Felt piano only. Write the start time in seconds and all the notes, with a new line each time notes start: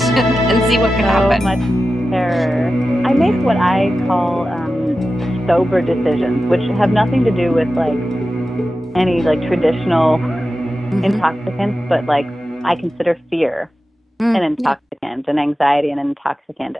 Already playing: B1 B2 A3 E4 A4
0.08 B2
0.30 E4
0.51 A4
0.74 E4
0.96 A3
1.20 B2
1.41 B1
1.69 F#3
1.99 D4
2.29 C#5
2.58 F#4
2.88 C#5
3.17 F#2
3.47 F#3
3.76 D4
4.05 C#5
4.36 F#4
4.66 C#5
4.97 B1
5.28 F#3
5.57 C#4
5.87 A4
6.19 F#4
6.51 A4
6.84 B1
7.17 F#3
7.50 C#4
7.87 A4
8.21 F#4
8.58 A4
8.96 B1
9.03 B2
9.09 F#3
9.16 D4
9.24 C#5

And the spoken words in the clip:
and, and see what can so happen. much terror. I make what I call um, sober decisions, which have nothing to do with like any like traditional Mhm. intoxicants, but like I consider fear Mm, an intoxicant and anxiety an intoxicant.